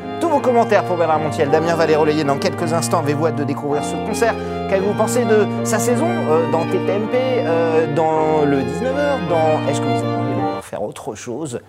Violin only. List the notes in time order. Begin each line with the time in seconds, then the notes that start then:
0.02 F5
0.29 G#5
0.40 G5
0.76 F5
0.94 F5
1.12 D5
1.48 D5
1.85 F5
2.15 D#5
2.24 D5
2.60 D#5
2.98 D5
3.72 F5
4.09 G#5
4.38 G5
4.47 F5
4.75 G#5
4.85 G5
5.22 F5
5.39 F5
5.57 D5
5.77 F5
5.94 G5
6.32 A#5
6.59 G#5
6.67 G5
6.86 D#5
7.06 F5
8.20 F5
8.56 G#5
8.83 G5
8.92 F5
9.20 G#5
9.30 G5
9.47 D#5
9.66 F5
9.84 F5
10.03 D5
10.22 C5
10.38 D5